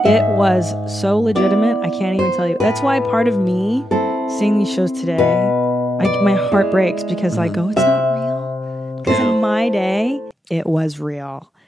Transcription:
\new Staff \with { instrumentName = "Nylon-string guitar" } { \time 6/8 \key a \minor \tempo 4. = 47 << { e''4. d''4 c''8 | b'4. a'4 r8 | b'4 d''2 | e''4. c''4. | } \\ { gis,4. <b e'>4. | a,4. <c' e'>4. | b,4. <gis e'>4. | c4. <a e'>4. | } >> }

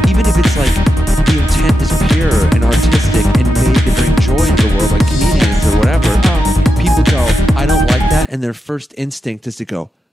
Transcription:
<<
  \new Staff \with { instrumentName = "Analog synth lead" } { \time 4/4 \key ees \major \tempo 4 = 145 r1 | r1 | r1 | bes''16 r16 bes''16 r16 aes''16 r4 r16 aes''16 r8 bes''16 r8 |
aes''16 r16 aes''16 r16 g''16 r4 r16 g''16 r8 aes''16 r8 | }
  \new Staff \with { instrumentName = "Synth texture" } { \time 4/4 \key ees \major ees'1~ | ees'1~ | ees'1 | ees'1~ |
ees'1 | }
  \new Staff \with { instrumentName = "Acid bass" } { \clef bass \time 4/4 \key ees \major fes16 g16 ees16 ees16 g16 ees16 fes16 g16 ees16 ees16 g16 ees16 fes16 g16 ees16 ees16 | g16 ees16 fes16 g16 ees16 ees16 g16 ees16 fes16 g16 ees16 ees16 g16 ees16 fes16 g16 | ees16 ees16 g16 ees16 fes16 g16 ees16 ees16 g16 ees16 ees'16 fes16 ees16 ees16 fes'16 ees16 | ees16 ees'16 g16 ees16 fes16 g16 ees16 ees'16 g16 ees16 fes16 g16 ees16 ees'16 g16 ees16 |
fes16 g16 ees16 ees'16 g16 ees16 fes16 g16 ees16 ees'16 g16 ees16 fes16 g16 ees16 ees'16 | }
  \new Staff \with { instrumentName = "Analog synth bass" } { \clef bass \time 4/4 \key ees \major r16 bes,,16 bes,,16 bes,,16 r16 ees,,16 ees,,16 ees,,16 r16 ees,,16 ees,,16 ees,,16 r16 ees,,16 ees,,16 ees,,16 | r16 ees,,16 ees,,16 ees,,16 r16 ees,,16 ees,,16 ees,,16 r16 bes,,16 bes,,16 bes,,16 r16 g,,16 g,,16 g,,16 | r16 bes,,16 bes,,16 bes,,16 r16 ees,,16 ees,,16 ees,,16 r16 ees,,16 ees,,16 ees,,16 r16 ees,,16 ees,,16 ees,,16 | r16 ees,,16 ees,,16 ees,,16 r16 ees,,16 ees,,16 ees,,16 r16 bes,,16 bes,,16 bes,,16 r16 g,,16 g,,16 g,,16 |
r16 bes,,16 bes,,16 bes,,16 r16 ees,,16 ees,,16 ees,,16 r16 ees,,16 ees,,16 ees,,16 r16 ees,,16 ees,,16 ees,,16 | }
  \new DrumStaff \with { instrumentName = "Drums" } \drummode { \time 4/4 <hh bd>16 hh16 hho16 hh16 <hc hh bd>16 hho16 <hc hho>16 hh16 <hh bd>16 hh16 hho16 hh16 <hc hh bd>16 hh16 hho16 hh16 | <hh bd>16 hh16 hho16 hh16 <hc hh bd>16 hh16 hho16 hh16 <hh bd>16 hh16 <hc hho>16 hh16 <hc hh bd>16 hh16 hho16 hh16 | <hh bd>16 hh16 hho16 hh16 <hc hh bd>16 hho16 <hc hho>16 hh16 <hh bd>16 hh16 hho16 hh16 <hc hh bd>16 hh16 hho16 hh16 | <cymc hh bd>16 hh16 hho16 hh16 <hc hh bd>16 hh16 hho16 hh16 <hh bd>16 hh16 <hc hho>16 hh16 <hc hh bd>16 hh16 hho16 hh16 |
<hh bd>16 hh16 hho16 hh16 <hc hh bd>16 hho16 <hc hho>16 hh16 <hh bd>16 hh16 hho16 hh16 <hc hh bd>16 hh16 hho16 hh16 | }
>>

